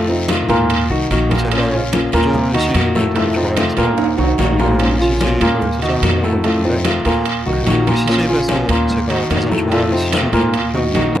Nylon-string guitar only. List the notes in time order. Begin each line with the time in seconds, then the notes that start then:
0.08 A3 C4 F4
0.29 C3 D#3 A3 C4 F4
0.50 A3 C4 F4
0.70 muted nylon-string guitar stroke
0.90 A#3 D#4 F#4
1.11 D#3 A#3 D#4 F#4
1.52 F3 A#3 C#4 F4
1.72 A#3 C#4 F4
1.93 F3 A#3 C#4 F4
2.13 A#3 C#4 F4
2.34 muted nylon-string guitar stroke
2.54 A#3 D#4 F#4
2.74 D#3 A#3 D#4 F#4
3.15 C3 D#3 A3 C4 F4
3.36 A3 C4 F4
3.56 C3 D#3 A3 C4 F4
3.76 A3 C4 F4
3.97 muted nylon-string guitar stroke
4.17 A#3 D#4 F#4
4.38 D#3 A#3 D#4 F#4
4.79 F3 A#3 C#4 F4
4.99 A#3 C#4 F4
5.20 F3 A#3 C#4 F4
5.40 A#3 C#4 F4
5.61 muted nylon-string guitar stroke
5.82 A#3 D#4 F#4
6.03 D#3 A#3 D#4 F#4
6.44 C3 D#3 A3 C4 F4
6.64 A3 C4 F4
6.84 C3 D#3 A3 C4 F4
7.06 A3 C4 F4
7.26 muted nylon-string guitar stroke
7.46 A#3 D#4 F#4
7.67 D#3 A#3 D#4 F#4
8.08 F3 A#3 C#4 F4
8.29 A#3 C#4 F4
8.49 F3 A#3 C#4 F4
8.69 A#3 C#4 F4
8.90 muted nylon-string guitar stroke
9.10 A#3 D#4 F#4
9.30 D#3 A#3 D#4 F#4
9.71 C3 D#3 A3 C4 F4
9.92 A3 C4 F4
10.13 C3 D#3 A3 C4 F4
10.34 A3 C4 F4
10.54 muted nylon-string guitar stroke
10.74 A#3 D#4 F#4
10.95 D#3 A#3 D#4 F#4